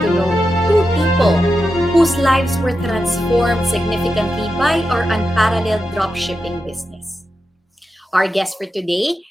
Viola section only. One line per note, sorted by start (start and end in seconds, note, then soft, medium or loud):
0.06 0.14 F4 medium
0.29 0.51 A4 medium
0.52 0.87 A4 soft
0.88 0.99 A#4 medium
1.00 1.23 C5 medium
1.23 1.60 G#4 medium
1.62 1.73 G4 soft
1.74 1.98 F4 soft
1.99 2.78 C#4 soft
2.80 6.52 F4 soft